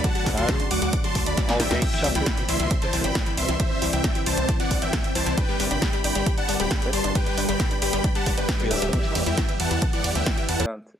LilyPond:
<<
  \new Staff \with { instrumentName = "Supersaw synth" } { \time 4/4 \key g \major \tempo 4 = 135 <fis'' a''>8 r16 <a'' c'''>8 r16 <fis'' d'''>8 r16 <a'' c'''>8 <d'' b''>8 r16 <e'' g''>8 | <e'' g''>8 r16 <g'' b''>8 r16 <e'' c'''>8 r16 <c'' a''>8 <g'' b''>8 r16 <e'' c'''>8 | <c'' e''>8 r16 <e'' g''>8 r16 <c'' a''>8 r16 <d'' fis''>8 <e'' g''>8 r16 <c'' a''>8 | <b' g''>8 r16 <g'' b''>8 r16 <g'' b''>8 r16 <fis'' a''>8 <g'' b''>8 r16 <a'' c'''>8 |
<b' g''>8 r16 <g'' b''>8 r16 <g'' b''>8 r16 <fis'' a''>8 <b' g''>8 r16 <g' e''>8 | <g' e''>8 r16 <e'' g''>8 r16 <fis'' a''>8 r16 <d'' fis''>8 <e'' g''>8 r16 <fis'' a''>8 | }
  \new Staff \with { instrumentName = "Ambient pad" } { \time 4/4 \key g \major << { d''1~ | d''1~ | d''1~ | d''1~ |
d''1 | b'1 | } \\ { <d a fis'>1 | <c c' e'>1~ | <c c' e'>1 | <g g' b'>1~ |
<g g' b'>1 | <e e'>1 | } >> }
  \new Staff \with { instrumentName = "Synth pluck" } { \clef bass \time 4/4 \key g \major fis16 fis16 d'16 fis16 fis16 d'16 fis16 fis16 d'16 fis16 fis16 d'16 fis16 fis16 d'16 fis16 | e16 e16 c'16 e16 e16 c'16 e16 e16 c'16 e16 e16 c'16 e16 e16 c'16 e16 | e16 c'16 e16 e16 r16 e16 e16 c'16 e16 e16 c'16 e16 e16 c'16 e16 e16 | d'16 g16 g16 d'16 g16 g16 d'16 g16 r16 d'16 g16 g16 d'16 g16 g16 d'16 |
g16 g16 d'16 g16 r16 d'16 g16 g16 d'16 g16 g16 d'16 g16 g16 d'16 g16 | e16 e16 b16 e16 e16 b16 e16 e16 b16 e16 e16 b16 e16 e16 b16 e16 | }
  \new Staff \with { instrumentName = "Analog synth bass" } { \clef bass \time 4/4 \key g \major r8 d,16 d,16 r8 d,16 d,16 r8 d,16 d,16 r8 a,,16 d,16 | r8 c,16 c,16 r8 c,16 c,16 r8 c,16 g,,16 r8 c,16 c,16 | r8 c,16 c,16 r8 c,16 c,16 r8 c,16 g,,16 r8 c,16 c,16 | r8 g,,16 g,,16 r8 g,,16 g,,16 r8 g,,16 d,,16 r8 g,,16 g,,16 |
r8 g,,16 g,,16 r8 g,,16 g,,16 r8 g,,16 g,,16 r8 d,,16 d,,16 | r8 e,16 e,16 r8 e,16 e,16 r8 e,16 d,16 r8 e,16 e,16 | }
  \new DrumStaff \with { instrumentName = "Drums" } \drummode { \time 4/4 <hh bd>16 hh16 <hho bd sn>16 hh16 <hh bd sn>16 hh16 hho16 hh16 <hh bd>16 hh16 <hho bd>16 hh16 <hh bd sn>16 <hh sn>16 <hho sn>16 <hh sn>16 | <cymc hh bd>8 hho16 hh16 <hh bd sn>16 hh16 hho16 hh16 <hh bd>16 hh16 hho16 hh16 <hh bd sn>16 hh16 hho16 hh16 | <hh bd>8 hho16 hh16 <hh bd sn>16 hh16 hho16 hh16 <hh bd>16 hh16 <hho bd>16 hh16 <hh bd sn>16 hh16 hho16 hh16 | <hh bd>8 hho16 hh16 <hh bd sn>16 hh16 hho16 hh16 <hh bd>16 hh16 hho16 hh16 <hh bd sn>16 hh16 hho16 hh16 |
<hh bd>16 hh16 hho16 hh16 <hh bd sn>16 hh16 hho16 hh16 <hh bd>16 hh16 <hho bd>16 hh16 <hh bd sn>16 hh16 hho16 hh16 | <hh bd>8 <hho cymr>16 hh16 <hh bd sn>16 hh16 <hho cymr>16 hh16 <hh bd>16 hh16 <hho cymr>16 hh16 <hh bd sn>16 hh16 <hho cymr>16 hh16 | }
>>